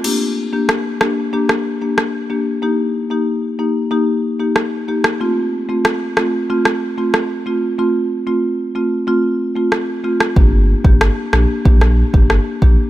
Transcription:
<<
  \new Staff \with { instrumentName = "Marimba" } { \time 4/4 \key g \minor \tempo 4 = 93 <bes d' g'>16 r8 <bes d' g'>8. <bes d' g'>8 <bes d' g'>16 r8 <bes d' g'>8. <bes d' g'>8 | <bes ees' g'>16 r8 <bes ees' g'>16 r8 <bes ees' g'>16 r16 <bes ees' g'>8. <bes ees' g'>16 r8 <bes ees' g'>16 r16 | <a c' f'>16 r8 <a c' f'>8. <a c' f'>8 <a c' f'>16 r8 <a c' f'>8. <a c' f'>8 | <a c' f'>16 r8 <a c' f'>16 r8 <a c' f'>16 r16 <a c' f'>8. <a c' f'>16 r8 <a c' f'>16 r16 |
<bes d' g'>16 r8 <bes d' g'>8. <bes d' g'>8 <bes d' g'>16 r8 <bes d' g'>8. <bes d' g'>8 | }
  \new Staff \with { instrumentName = "Sub bass" } { \clef bass \time 4/4 \key g \minor r1 | r1 | r1 | r1 |
g,,8. g,,8 r16 bes,,16 r16 bes,,8. g,,8 r16 bes,,16 r16 | }
  \new DrumStaff \with { instrumentName = "Drums" } \drummode { \time 4/4 cymc4 ss8 ss8 r16 ss8. ss4 | r4 r4 r4 ss8. ss16 | r4 ss8 ss8 r16 ss8. ss4 | r4 r4 r4 ss8. ss16 |
bd8. bd16 ss8 ss8 bd16 ss8 bd16 ss8 bd8 | }
>>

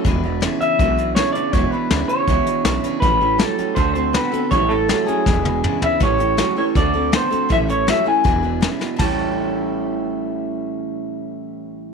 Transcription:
<<
  \new Staff \with { instrumentName = "Clean electric guitar" } { \time 4/4 \key a \mixolydian \tempo 4 = 161 r4. e''4. cis''8 d''8 | cis''8 b'4 cis''2~ cis''8 | b'4 a'4 c''8 c''8 b'4 | cis''8 a'4 gis'2 e''8 |
cis''4. cis''8 d''4 c''4 | e''8 cis''8 e''8 gis''2 r8 | a''1~ | a''1 | }
  \new Staff \with { instrumentName = "Steel-string acoustic guitar" } { \time 4/4 \key a \mixolydian <e gis d' e' b'>8 <d' e' b'>8 <gis d' e' b'>8 <d' e' b'>8 <e gis d' e' b'>8 <d' e' b'>8 <gis d' e' b'>8 <d' e' b'>8 | <e gis d' e' b'>8 <d' e' b'>8 <gis d' e' b'>8 <d' e' b'>8 <e gis d' e' b'>8 <d' e' b'>8 <gis d' e' b'>8 <d' e' b'>8 | <a, e g cis' g' a'>8 <g cis' g' a'>8 <g cis' g' a'>8 <g cis' g' a'>8 <d a c' fis' a'>8 <c' fis' a'>8 <a c' fis' a'>8 <c' fis' a'>8 | <a, e g cis' e' a'>8 <g cis' e' a'>8 <g cis' e' a'>8 <g cis' e' a'>8 <e gis d' e' b'>8 <d' e' b'>8 <gis d' e' b'>8 <d' e' b'>8 |
<a, e g cis' g' a'>8 <g cis' g' a'>8 <g cis' g' a'>8 <g cis' g' a'>8 <d a c' fis' a'>8 <c' fis' a'>8 <a c' fis' a'>8 <c' fis' a'>8 | <a, e g cis' e' a'>8 <g cis' e' a'>8 <g cis' e' a'>8 <g cis' e' a'>8 <e gis d' e' b'>8 <d' e' b'>8 <gis d' e' b'>8 <d' e' b'>8 | <a, e g cis' e' a'>1~ | <a, e g cis' e' a'>1 | }
  \new Staff \with { instrumentName = "Clean electric guitar" } { \clef bass \time 4/4 \key a \mixolydian <e, b,>8 <e, b,>8 <e, cis>8 <e, cis>8 <e, b,>8 <e, b,>8 <e, cis>8 <e, cis>8 | <e, b,>8 <e, b,>8 <e, cis>8 <e, cis>8 <e, b,>8 <e, b,>8 <e, cis>8 <e, cis>8 | <a, e>8 <a, e>8 <a, fis>8 <a, fis>8 <d a>8 <d a>8 <d b>8 <d b>8 | <a, e>8 <a, e>8 <a, fis>8 <a, fis>8 <e, b,>8 <e, b,>8 <e, cis>8 <e, cis>8 |
<a, e>8 <a, e>8 <a, fis>8 <a, e>8 <d a>8 <d a>8 <d b>8 <d a>8 | <a, e>8 <a, e>8 <a, fis>8 <a, e>8 <e, b,>8 <e, b,>8 <e, cis>8 <e, b,>8 | <a, e g cis' g'>1~ | <a, e g cis' g'>1 | }
  \new Staff \with { instrumentName = "Upright bass" } { \clef bass \time 4/4 \key a \mixolydian e,,4. r8 b,,4. r8 | e,,8 r8 d,8 r8 cis,8 r8 b,,8 r8 | a,,4. r8 d,4. r8 | a,,4. r8 e,,4. r8 |
a,,4. r8 d,4. r8 | a,,4. r8 e,,4. r8 | a,,1~ | a,,1 | }
  \new DrumStaff \with { instrumentName = "Drums" } \drummode { \time 4/4 <hh bd>4 <hh sn>8 hh8 <hh bd>8 hh8 <hh sn>8 hh8 | <hh bd>4 <hh sn>8 hh8 <hh bd>8 hh8 <hh sn>8 hh8 | <hh bd>4 <hh sn>8 hh8 <hh bd>8 hh8 <hh sn>8 hh8 | <hh bd>4 <hh sn>8 hh8 <bd sn>8 tommh8 toml8 tomfh8 |
<hh bd>8 hh8 <hh sn>4 <hh bd>4 <hh sn>8 hh8 | <hh bd>8 hh8 <hh sn>4 <hh bd>4 <hh sn>8 sn8 | <cymc bd tomfh>4 r4 r4 r4 | r4 r4 r4 r4 | }
>>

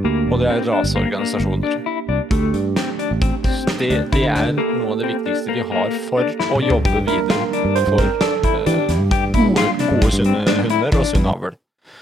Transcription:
<<
  \new Staff \with { instrumentName = "Clean electric guitar" } { \time 5/4 \key g \dorian \tempo 4 = 132 bes4 c'8 d'8 bes8 bes4 d'8 e'8 d'8 | a4 c'8 d'8 c'8 c'4 d'8 e'8 d'8 | bes4 c'8 d'8 bes8 bes4 d'8 e'8 d'8 | g'8 e'8 f'8 d'4 c'8 d'8 e'8 d'4 |
g'8 e'8 f'8 d'4 c'8 d'8 e'8 d'4 | }
  \new Staff \with { instrumentName = "Tine electric piano" } { \time 5/4 \key g \dorian <bes d' g'>1~ <bes d' g'>4 | <a d' g'>1~ <a d' g'>4 | <bes g' a'>1~ <bes g' a'>4 | r8 <g bes d' bes'>4. c''8 bes'8 a'4 g'4 |
r8 <g bes d'>4. r4 <g bes d'>8 r4. | }
  \new Staff \with { instrumentName = "Fingered electric bass" } { \clef bass \time 5/4 \key g \dorian d,8 e,,8 r8. g,,8 r8. g,,8 r4 c,16 r16 | d,8 g,8 r8. a,,8 r4 r16 d,16 r16 d8 d,16 d16 | r1 r4 | g,8 r4 r16 g,8 g,8 r4 r16 e16 r16 e,16 g,16 |
g,8 r4 r16 g,8 g,8 r4 r16 e16 r16 e,16 g,16 | }
  \new DrumStaff \with { instrumentName = "Drums" } \drummode { \time 5/4 r4 r4 r4 r4 r4 | <hh bd>8 hh8 <hh sn>8 hh8 <hh bd>8 <hh bd>8 <hh sn>8 hh8 <hh bd>8 <hh sn>8 | r4 r4 r4 r4 \tuplet 3/2 { sn8 toml8 tomfh8 } | <hh bd>8 hh8 <hh sn>8 hh8 hh8 <hh bd sn>8 <hh sn>8 <hh bd>8 hh8 <hh sn>8 |
<hh bd>8 <hh bd>8 <hh sn>8 <hh sn>8 <hh bd sn>8 hh8 <hh sn>8 hh8 <hh bd sn>8 <hh bd>8 | }
>>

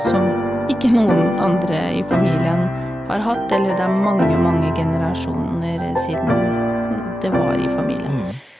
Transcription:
<<
  \new Staff \with { instrumentName = "Upright piano" } { \time 6/8 \key f \major \tempo 4. = 58 << { <d'' bes''>16 r2 r8. | r4. r16 <bes' g''>16 <c'' a'' c'''>16 <d'' bes''>16 e''16 <e'' c'''>16~ | <e'' c'''>16 r2 g''16 <c'' a''>16 <g' e''>16~ | <g' e''>16 r2 r8. | } \\ { <bes f' g' c'' d''>4. <b f' g' d''>4. | <c' e' g' e''>4. r4. | <c' f' a' e''>4. r4. | <bes f' g' d''>4. <c' f' bes' d''>4. | } >> }
  \new Staff \with { instrumentName = "Upright piano" } { \clef bass \time 6/8 \key f \major <g,, g,>4. <g,, g,>4. | <c, c>2. | <f,, f,>2. | <bes,, bes,>4. <c, c>4. | }
>>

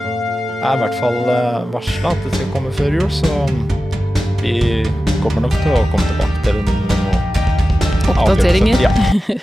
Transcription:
<<
  \new Staff \with { instrumentName = "Accordion" } { \time 4/4 \key g \minor \tempo 4 = 131 f''2. r4 | r1 | r1 | r1 |
r1 | }
  \new Staff \with { instrumentName = "Mandolin" } { \time 4/4 \key g \minor r1 | r1 | r1 | g'4 a'8 g'8 g'8 bes'8 g'4 |
g'4 a'8 g'8 g'8 bes'8 g'4 | }
  \new Staff \with { instrumentName = "Twelve-string acoustic guitar" } { \time 4/4 \key g \minor r1 | r1 | r1 | <ees g bes ees' g'>8 <bes ees' g'>8 <g bes ees' g'>8 <bes ees' g'>4 <bes ees' g'>8 <g bes ees' g'>4 |
<ees g bes ees' g'>8 <bes ees' g'>8 <g bes ees' g'>8 <bes ees' g'>4 <bes ees' g'>8 <g bes ees' g'>4 | }
  \new Staff \with { instrumentName = "Steel-string acoustic guitar" } { \time 4/4 \key g \minor << { a'8 f'8 a'8 c'4 c'8 a'8 c'8 | a'4 bes8 d'4 bes8 d'4 | a'4 bes8 d'4 bes8 d'4 | r1 |
r1 | } \\ { a,2 a,2 | g,8 g4. g4. g8 | g,8 g4. g4. g8 | r1 |
r1 | } >> }
  \new Staff \with { instrumentName = "Picked electric bass" } { \clef bass \time 4/4 \key g \minor r1 | g,,2 d,8 d,4. | g,,2 d,8 d,4. | ees,2 bes,,8 bes,,4. |
ees,2 bes,,8 bes,,4. | }
  \new DrumStaff \with { instrumentName = "Drums" } \drummode { \time 4/4 r4 r4 r4 r4 | <cymc bd tomfh>8 tomfh8 <bd sn tomfh>8 tomfh8 <bd tomfh>8 tomfh8 <bd sn tomfh>8 tomfh8 | <bd tomfh>8 tomfh8 <bd sn tomfh>8 tomfh8 <bd tomfh>8 tomfh8 <bd sn tomfh>8 tomfh8 | <bd tomfh>8 <bd tomfh>8 <bd sn tomfh>8 <bd tomfh>8 <bd tomfh>8 <bd tomfh>8 <bd sn tomfh>8 <bd tomfh>8 |
<bd tomfh>16 bd16 <bd tomfh>16 bd16 <bd sn tomfh>16 bd16 <bd tomfh>16 bd16 <bd tomfh>16 bd16 <bd tomfh>16 bd16 <bd sn tomfh>16 bd32 bd32 <bd tomfh>32 bd32 bd16 | }
>>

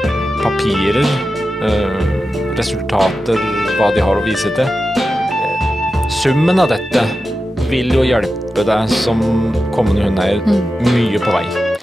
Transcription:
<<
  \new Staff \with { instrumentName = "Electric slide guitar" } { \time 12/8 \key d \minor \tempo 4. = 61 d''8 g'8 a'2. r4 a'8 c''8~ | c''8 d''8 f''8 g''8 a''2. r4 | r1 r4 a'8 cis''8 | }
  \new Staff \with { instrumentName = "Tine electric piano" } { \time 12/8 \key d \minor <d' f' a' d''>8 <d' f' a' d''>8 <d' f' a' d''>8 <d' f' a' e''>8 <d' f' a' d''>8 <d' f' a' d''>8 <d' f' a' c''>8 <d' f' a' d''>8 <d' f' a' e''>8 <d' f' a' e''>8 <d' f' a' d''>8 <d' f' a' d''>8 | <d' f' a' f''>8 <d' f' a' d''>8 <d' f' a' d''>8 <d' f' a' e''>8 <d' f' a' d''>8 <d' f' a' e''>8 <d' f' a' d''>8 <d' f' a' d''>8 <d' f' a' d''>8 <d' f' a' d''>8 <d' f' a' e''>8 <d' f' a' d''>8 | <d' f' a' c''>8 <d' f' a' c''>8 <d' f' a' d''>8 <d' f' a' d''>8 <d' f' a' c''>8 <d' f' a' c''>8 <d' f' a' c''>8 <d' f' a' c''>8 <d' f' a' c''>8 <d' f' a' d''>8 <d' f' a' c''>8 <d' f' a' d''>8 | }
  \new Staff \with { instrumentName = "Horn section" } { \time 12/8 \key d \minor r1. | r1. | <a d' a'>1. | }
  \new Staff \with { instrumentName = "Clean electric guitar" } { \clef bass \time 12/8 \key d \minor <d f a d'>8 r4 <d f a d'>8 r2 r8 <d f a d'>8 r4 | r4. <d f a d'>8 r2 r8 <d f a d'>8 r4 | <bes, f a d'>8 r4 <bes, f a d'>8 r2 r8 <bes, f a d'>8 r4 | }
  \new Staff \with { instrumentName = "Fingered electric bass" } { \clef bass \time 12/8 \key d \minor d,4. a,,4. c,4. bes,,4. | a,,4. g,,4. f,,4. a,,4. | bes,,4. d,4. e,4. f,4. | }
  \new DrumStaff \with { instrumentName = "Drums" } \drummode { \time 12/8 <hh bd>8 hh8 hh8 <hh sn>8 hh8 <hh bd sn>8 <hh bd>8 hh8 hh8 <hh sn>8 hh8 <hh sn>8 | <hh bd>8 hh8 hh8 <hh sn>8 hh8 <hh bd sn>8 <hh bd>8 hh8 hh8 <hh sn>8 hh8 <hh bd sn>8 | <hh bd>8 hh8 hh8 <hh sn>8 hh8 <hh bd>8 <hh bd>8 hh8 hh8 <hh sn>8 hh8 hh8 | }
>>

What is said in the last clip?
papirer, eh, resultater, hva de har å vise til. Eh, summen av dette vil jo hjelpe deg som kommende hundeeier mm. mye på vei.